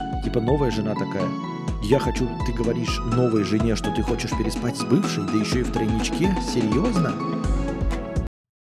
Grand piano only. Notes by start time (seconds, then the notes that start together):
0.00 C#3 F#3 A3 E4
0.24 C#3 F#3 A3 E4
0.48 C#3 F#3 A3 E4
0.72 C#3 F#3 A3 E4
0.96 C#3 F#3 A3 C#4
1.20 C#3 F#3 A3 C#4
1.43 E3 A3 B3 F#4
1.91 E3 A3 B3 F#4
2.16 E3 A3 B3 F#4
2.39 E3 A3 B3 F#4
2.64 E3 A3 B3 F#4
2.88 E3 A3 B3 F#4
3.11 E3 A3 B3 F#4
3.35 E3 A3 B3 F#4
3.59 E3 G#3 B3 F#4
3.84 E3 G#3 B3 G#4
4.07 E3 G#3 B3 F#4
4.32 E3 G#3
4.56 E3 G#3 B3 F#4
4.80 E3 G#3 B3 F#4
5.03 E3 G#3 B3 F#4
5.27 E3 G#3 B3 F#4
5.52 E3 A3 C#4 G#4
5.76 E3 A3 C#4 G#4
5.99 E3 A3 C#4 B4
6.24 E3 A3 G#4
6.48 E3 A3 C#4 G#4
6.72 E3 A3 C#4 G#4
6.96 E3 A3 C#4 G#4
7.20 E3 A3 C#4 G#4
7.43 E3 F#3 A3 C#4 F#4
7.68 E3 F#3 A3 C#4 A4
7.91 E3 F#3 A3 C#4 F#4
8.15 E3 F#3 A3 C#4 F#4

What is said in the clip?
Типа новая жена такая– я хочу, ты говоришь новой жене, что ты хочешь переспать с бывшей, да еще и в тройничке? Серьезно?